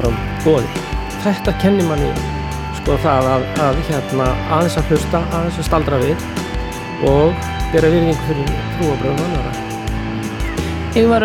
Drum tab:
HH |x-xxx-x-x-xxx-x-|x-x-x-xxx-xxx-x-|x-xxx-x-x-xxx-x-|x-x-x-xxx-xxx-x-|
SD |----o-------o---|----oo------o---|----o-------o---|----oo------o---|
BD |o----o--o--o----|o----o--o--o----|o----o--o--o----|o----o--o--o----|